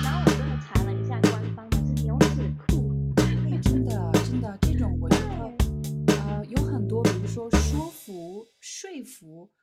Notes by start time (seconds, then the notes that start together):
Already playing: D2
0.03 closed hi-hat
0.27 snare, closed hi-hat
0.75 A1, kick, closed hi-hat
1.24 snare, closed hi-hat
1.72 D2, kick, closed hi-hat
1.97 closed hi-hat
2.21 snare, closed hi-hat
2.69 C#2, kick, closed hi-hat
3.17 B1, snare, closed hi-hat
3.66 A1, kick, closed hi-hat
3.90 closed hi-hat
4.14 snare, closed hi-hat
4.63 E1, kick, closed hi-hat
5.11 snare, closed hi-hat
5.59 D2, kick, closed hi-hat
5.84 closed hi-hat
6.08 snare, closed hi-hat
6.56 A1, kick, closed hi-hat
7.05 snare, closed hi-hat
7.53 D2, snare, open hi-hat